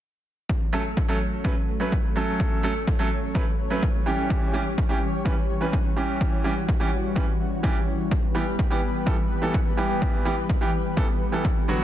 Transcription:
0.49 analog synth pad F#3 A3 C#4 A4 C#5, kick
0.73 grand piano F#3 A3 C#4 A4
0.97 kick
1.08 grand piano F#3 A3 C#4 A4
1.44 grand piano F#3 A3 C#4 B4, kick
1.80 grand piano F#3 A3 C#4 B4
1.92 kick
2.16 grand piano F#3 A3 C#4 A4
2.40 kick
2.63 grand piano F#3 A3 C#4 A4
2.87 kick
2.99 grand piano F#3 A3 C#4 A4
3.35 grand piano F#3 A3 C#4 B4, kick
3.70 grand piano F#3 A3 C#4 B4
3.83 kick
4.06 grand piano E3 G3 C#4 G4
4.30 analog synth pad E3 G3 G4, kick
4.53 grand piano E3 G3 C#4 G4
4.78 kick
4.89 grand piano E3 G3 C#4 G4
5.25 grand piano E3 G3 C#4 B4, kick
5.61 grand piano E3 G3 C#4 B4
5.73 kick
5.96 grand piano E3 G3 C#4 G4
6.21 analog synth pad F#4, kick
6.44 grand piano E3 G3 C#4 G4
6.69 kick
6.80 grand piano E3 G3 C#4 G4
7.16 grand piano E3 G3 C#4 B4, kick
7.63 grand piano E3 G3 C#4 G4, kick
8.11 analog synth pad B3 G4 B4, kick
8.35 grand piano E3 G3 B3 G4
8.59 kick
8.70 grand piano E3 G3 B3 G4
9.06 grand piano E3 G3 B3 A4, kick
9.42 grand piano E3 G3 B3 A4
9.54 kick
9.77 grand piano E3 G3 B3 G4
10.02 kick
10.25 grand piano E3 G3 B3 G4
10.49 kick
10.61 grand piano E3 G3 B3 G4
10.97 grand piano E3 G3 B3 A4, kick
11.32 grand piano E3 G3 B3 A4
11.45 kick
11.68 grand piano D3 F#3 B3 F#4

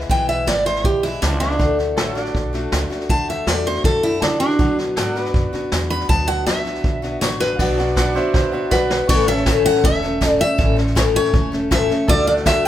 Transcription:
0.01 snare
0.09 upright bass B1, steel-string acoustic guitar E2 B2 E3 G#3 B3 E4 G5, kick, snare
0.29 steel-string acoustic guitar E5, snare
0.47 upright bass G#1, steel-string acoustic guitar E3 G#3 B3 E4 D5, snare, hi-hat pedal
0.65 steel-string acoustic guitar E3 G#3 B3 E4 C5, snare
0.75 snare
0.84 upright bass B1, steel-string acoustic guitar G4, kick, snare
1.03 steel-string acoustic guitar E3 G#3 B3 E4, snare
1.22 upright bass C#2, steel-string acoustic guitar D4, snare, hi-hat pedal
1.40 steel-string acoustic guitar E3 G#3 B3 D4 E4, snare
1.51 snare
1.59 upright bass D2, steel-string acoustic guitar D3 A3 D4 F#4, kick, snare
1.79 snare
1.97 upright bass A1, steel-string acoustic guitar D3 A3 D4 F#4, pedal steel guitar A4 C#5 E5, snare, hi-hat pedal
2.15 steel-string acoustic guitar A3 D4 F#4, pedal steel guitar D5, snare
2.25 pedal steel guitar F#5, snare
2.35 upright bass B1, kick, snare
2.53 steel-string acoustic guitar A3 D4 F#4, snare
2.72 upright bass C#2, snare, hi-hat pedal
2.90 steel-string acoustic guitar A3 D4 F#4, muted upright bass stroke, snare
3.00 snare
3.09 upright bass D2, steel-string acoustic guitar D3 A3 D4 F#4 A5, kick, snare
3.29 steel-string acoustic guitar E5, snare
3.47 upright bass E2, steel-string acoustic guitar D3 A3 D4 F#4 D5, snare, hi-hat pedal
3.65 steel-string acoustic guitar A3 D4 F#4 C5, snare
3.75 snare
3.84 upright bass F#2, steel-string acoustic guitar A4, kick, snare
4.03 steel-string acoustic guitar A3 D4 E4 F#4, snare
4.22 upright bass C#3, steel-string acoustic guitar D4, snare, hi-hat pedal
4.40 steel-string acoustic guitar A3 D4 F#4, snare
4.50 snare
4.59 steel-string acoustic guitar B2 F#3 B3 D4 F#4, upright bass B2, kick, snare
4.78 snare
4.97 upright bass G#2, steel-string acoustic guitar F#3 B3 D4 F#4, pedal steel guitar A4 D5 F#5, snare, hi-hat pedal
5.15 steel-string acoustic guitar B3 D4 F#4, snare
5.23 pedal steel guitar B4, snare
5.34 upright bass F#2, kick, snare
5.53 steel-string acoustic guitar B3 D4 F#4, muted upright bass stroke, snare
5.72 upright bass E2, snare, hi-hat pedal
5.90 steel-string acoustic guitar B3 D4 F#4 B5, snare
6.00 snare
6.09 upright bass D2, steel-string acoustic guitar B2 F#3 B3 D4 F#4 A5, kick, snare
6.28 steel-string acoustic guitar F#5, snare
6.46 upright bass C#2, steel-string acoustic guitar F#3 B3 D4 F#4 E5, snare, hi-hat pedal
6.65 steel-string acoustic guitar B3 D4 F#4, snare
6.75 snare
6.84 upright bass B1, kick, snare
7.02 steel-string acoustic guitar B3 D4 F#4, snare
7.21 upright bass A1, steel-string acoustic guitar C#5, snare, hi-hat pedal
7.40 steel-string acoustic guitar B3 D4 F#4 B4, snare
7.55 violin section F#4, upright piano D5 F5
7.59 upright bass B1, steel-string acoustic guitar B2 F#3 B3 D4 F#4, violin section B3 D4 D5, upright piano F#5, kick, snare, crash
7.78 steel-string acoustic guitar B3 D4 F#4, upright piano D5 F#5, snare
7.87 snare
7.96 steel-string acoustic guitar F#3 B3 D4 F#4, pedal steel guitar B4 D5 F#5, upright piano D5 F#5, kick, snare, hi-hat pedal
8.15 steel-string acoustic guitar B3 D4 F#4, upright piano C5 E5, snare
8.34 upright bass C#2, upright piano C5 E5, kick, snare
8.52 steel-string acoustic guitar B3 D4 F#4, upright piano C5 E5
8.71 upright bass B1, steel-string acoustic guitar F#3 B3 D4 F#4 B4, upright piano D5 F#5, kick, snare, hi-hat pedal
8.90 snare
9.09 upright bass A1, steel-string acoustic guitar A2 E3 A3 C#4 A4 C#5, pedal steel guitar B4 D5 F#5, kick, snare, crash
9.27 steel-string acoustic guitar A3 C#4 A4 E5, pedal steel guitar C#5, snare
9.35 pedal steel guitar A4 E5, snare
9.46 steel-string acoustic guitar A2 E3 A3 C#4 A4, kick, snare, hi-hat pedal
9.65 steel-string acoustic guitar F#5, snare
9.75 snare
9.84 upright bass E1, steel-string acoustic guitar E3 A3 C#4 A4 E5, kick, snare
10.02 steel-string acoustic guitar A3 C#4 A4, snare
10.21 steel-string acoustic guitar A2 E3 A3 C#4 A4, kick, snare, hi-hat pedal
10.39 steel-string acoustic guitar A3 C#4 A4 E5, snare
10.58 upright bass A1, steel-string acoustic guitar A2 E3 A3 C#4 A4, kick, snare
10.77 steel-string acoustic guitar A3 C#4 A4, snare
10.87 snare
10.95 steel-string acoustic guitar A2 E3 A3 C#4 A4 C#5, kick, snare, hi-hat pedal
11.15 steel-string acoustic guitar C#5, snare
11.24 snare
11.33 upright bass E1, steel-string acoustic guitar E3 A3 C#4 A4, kick, snare
11.52 steel-string acoustic guitar A3 C#4 A4, snare
11.71 steel-string acoustic guitar A2 E3 A3 C#4 A4 E5, kick, snare, hi-hat pedal
11.89 steel-string acoustic guitar A3 C#4 A4, snare
12.08 upright bass D2, steel-string acoustic guitar D3 A3 D4 F#4 D5, pedal steel guitar A4 D5 E5, kick, snare
12.26 steel-string acoustic guitar A3 D4 F#4 D5, snare
12.35 pedal steel guitar F#5, snare
12.45 steel-string acoustic guitar D3 A3 D4 F#4 E5, kick, snare, hi-hat pedal

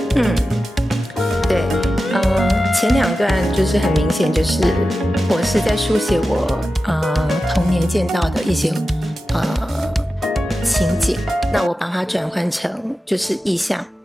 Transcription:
Already playing: grand piano G#3 A#3 D#4 F4 G4 G#4
0.10 fingered electric bass A#1, muted clean electric guitar stroke, kick, closed hi-hat
0.23 clean electric guitar A#3, closed hi-hat
0.37 muted fingered electric bass stroke, kick, closed hi-hat
0.50 fingered electric bass A#2, clean electric guitar G#3, snare, closed hi-hat
0.64 muted clean electric guitar stroke, closed hi-hat
0.77 fingered electric bass A#2, clean electric guitar C#4, kick, snare, closed hi-hat
0.90 fingered electric bass A#2, clean electric guitar C#4, snare
1.03 closed hi-hat
1.16 fingered electric bass G#2, grand piano G#3 A#3 D#4 F4 A#4, alto saxophone A#4, muted clean electric guitar stroke, open hi-hat
1.30 fingered electric bass F1, clean electric guitar D#4, snare, closed hi-hat
1.41 fingered electric bass F#1, grand piano F#3 A#3 C#4 F4 G#4, kick, closed hi-hat
1.57 muted clean electric guitar stroke, closed hi-hat
1.69 grand piano F#3 A#3 C#4 F4 G#4, clean electric guitar D#4, closed hi-hat
1.73 alto saxophone A#4
1.83 fingered electric bass G#1, clean electric guitar C#4, kick, closed hi-hat
1.98 alto saxophone C#5, snare
2.10 clean electric guitar A#3, closed hi-hat
2.23 fingered electric bass F#1, muted clean electric guitar stroke, kick, closed hi-hat
2.37 clean electric guitar A#3, alto saxophone F5, closed hi-hat
2.50 fingered electric bass F#2, kick, closed hi-hat
2.64 clean electric guitar G#3, snare
2.77 muted clean electric guitar stroke, closed hi-hat
2.90 fingered electric bass F#1, clean electric guitar A#3, kick, snare, closed hi-hat
3.03 clean electric guitar A#3, snare
3.16 muted clean electric guitar stroke, closed hi-hat
3.28 fingered electric bass C#2, grand piano F#3 B3 C#4 D#4 G#4, kick, open hi-hat
3.43 clean electric guitar C#4, snare, closed hi-hat
3.56 fingered electric bass C#2, closed hi-hat
3.69 muted clean electric guitar stroke, closed hi-hat
3.83 grand piano F#3 B3 C#4 D#4 G#4, clean electric guitar D#4, closed hi-hat
3.96 fingered electric bass D#2, clean electric guitar C#4, kick, closed hi-hat
4.10 snare
4.23 clean electric guitar B3, closed hi-hat
4.36 fingered electric bass D#2, muted clean electric guitar stroke, kick, closed hi-hat
4.49 clean electric guitar A#3, closed hi-hat
4.62 fingered electric bass F#1, grand piano F#3 A#3 C#4 F4 G#4, kick, snare
4.75 fingered electric bass F#2, clean electric guitar G#3
4.88 muted clean electric guitar stroke, snare
5.00 fingered electric bass F2, clean electric guitar C#4
5.14 fingered electric bass F#2, clean electric guitar C#4, snare
5.29 grand piano A#4 C#5, snare
5.41 fingered electric bass F#1, grand piano D#5, muted clean electric guitar stroke, snare
5.55 fingered electric bass A#1, clean electric guitar D#4, grand piano C#5 F5, snare
5.67 fingered electric bass B1, grand piano G#3 C#4 D#4, kick, crash
5.82 muted clean electric guitar stroke, closed hi-hat
5.95 clean electric guitar D#4, grand piano B4, closed hi-hat
6.08 fingered electric bass B1, clean electric guitar C#4, grand piano G#4, kick, closed hi-hat
6.22 fingered electric bass C#2, snare
6.35 clean electric guitar B3, snare, closed hi-hat
6.47 fingered electric bass B1, grand piano A#4, muted clean electric guitar stroke, kick, closed hi-hat
6.62 clean electric guitar A#3, closed hi-hat
6.75 kick, closed hi-hat
6.88 fingered electric bass D#2, clean electric guitar G#3
7.02 grand piano B4, muted clean electric guitar stroke, closed hi-hat
7.15 fingered electric bass C#2, clean electric guitar B3, kick, snare, closed hi-hat
7.29 clean electric guitar B3, grand piano C#5, snare
7.42 fingered electric bass B1, grand piano F5, muted clean electric guitar stroke, closed hi-hat
7.55 fingered electric bass D#2, grand piano F#3 C#4 F4, kick, open hi-hat
7.69 fingered electric bass C#2, clean electric guitar D#4, closed hi-hat
7.82 fingered electric bass D#2, closed hi-hat
7.96 muted clean electric guitar stroke
8.09 clean electric guitar F#4, closed hi-hat
8.21 fingered electric bass D#2, clean electric guitar D#4, kick, closed hi-hat
8.36 snare
8.48 fingered electric bass D#2, clean electric guitar C#4
8.62 fingered electric bass D#3, muted clean electric guitar stroke, closed hi-hat
8.75 clean electric guitar A#3, closed hi-hat
8.88 fingered electric bass D#3, kick, closed hi-hat
9.02 clean electric guitar G#3, snare, closed hi-hat
9.16 muted clean electric guitar stroke, closed hi-hat
9.29 fingered electric bass A#2, clean electric guitar C#4, kick, snare, closed hi-hat
9.42 fingered electric bass D#3, clean electric guitar C#4, snare
9.56 kick, closed hi-hat
9.68 fingered electric bass D#2, muted clean electric guitar stroke, open hi-hat
9.83 fingered electric bass F1, clean electric guitar D#4, closed hi-hat
9.96 fingered electric bass F#1, kick, closed hi-hat
10.10 muted clean electric guitar stroke
10.22 grand piano G#3 A#3 F4 D#5, clean electric guitar D#4, closed hi-hat
10.36 fingered electric bass F#1, clean electric guitar C#4, grand piano C#5, kick, closed hi-hat
10.49 fingered electric bass G#1, snare
10.62 clean electric guitar A#3, snare
10.74 fingered electric bass F#1, grand piano D#5, muted clean electric guitar stroke, kick, closed hi-hat
10.89 clean electric guitar A#3, closed hi-hat
11.02 kick, closed hi-hat
11.16 fingered electric bass G#1, clean electric guitar G#3, snare, closed hi-hat
11.27 grand piano F5, muted clean electric guitar stroke, closed hi-hat
11.42 fingered electric bass F#1, clean electric guitar C#4, kick, snare, closed hi-hat
11.54 clean electric guitar C#4, grand piano C#5, snare

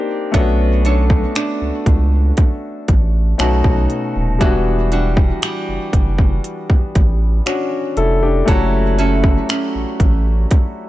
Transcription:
Already playing: grand piano A#3 D4 D#4 G4, nylon-string guitar C4
0.32 sub bass B1, grand piano A3 C#4 D4, nylon-string guitar B3 C#5, kick, closed hi-hat
0.37 grand piano F#4
0.85 nylon-string guitar D4 A4 C#5, closed hi-hat
1.10 kick
1.36 nylon-string guitar D4, finger snap, closed hi-hat
1.62 sub bass C#2
1.86 sub bass C#2, kick, closed hi-hat
2.37 kick, closed hi-hat
2.88 sub bass A1, kick, closed hi-hat
3.38 sub bass B1, nylon-string guitar B2, grand piano A3 C#4 D#4 F#4, finger snap, closed hi-hat
3.64 sub bass B1, kick
3.90 closed hi-hat
4.16 sub bass D#1
4.39 sub bass E1, nylon-string guitar E3 F#4, grand piano G3 B3 D4, kick, closed hi-hat
4.44 grand piano F#4
4.92 nylon-string guitar G3 D4 F#4, closed hi-hat
5.17 kick
5.42 nylon-string guitar G3, finger snap, closed hi-hat
5.69 sub bass F#1
5.93 sub bass F#1, kick, closed hi-hat
6.18 kick
6.44 closed hi-hat
6.70 kick
6.95 sub bass A1, kick, closed hi-hat
7.46 grand piano C#4 F#4, nylon-string guitar D4, finger snap, closed hi-hat
7.97 sub bass F1, grand piano E4 A4, closed hi-hat
8.22 grand piano D4 G4
8.45 sub bass F#1, nylon-string guitar F#3 A4, grand piano A3 C#4 E4, kick, closed hi-hat
8.51 grand piano F#4
8.98 nylon-string guitar C#4 E4 A4, closed hi-hat
9.24 kick
9.49 nylon-string guitar C#4, finger snap, closed hi-hat
9.75 sub bass A1
10.00 sub bass A1, kick, closed hi-hat
10.51 kick, closed hi-hat

